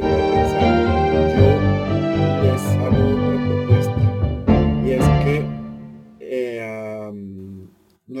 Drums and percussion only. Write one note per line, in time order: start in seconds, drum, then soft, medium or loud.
0.36 taiko low medium
1.37 taiko loud
2.91 taiko medium
3.70 taiko mid medium
3.96 taiko mid medium
4.22 taiko low medium
4.48 taiko medium
4.99 taiko medium